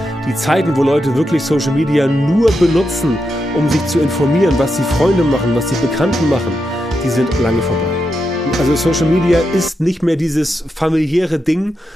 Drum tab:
CC |------|x-----|------|------|
RD |------|-xxxxx|xxxxxx|xxxxxx|
SD |------|---o--|--oo--|---o--|
BD |------|o----o|o----o|o----o|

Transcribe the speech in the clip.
die Zeiten, wo Leute wirklich Social Media nur benutzen, um sich zu informieren, was die Freunde machen, was die Bekannten machen, die sind lange vorbei. Also Social Media ist nicht mehr dieses familiäre Ding,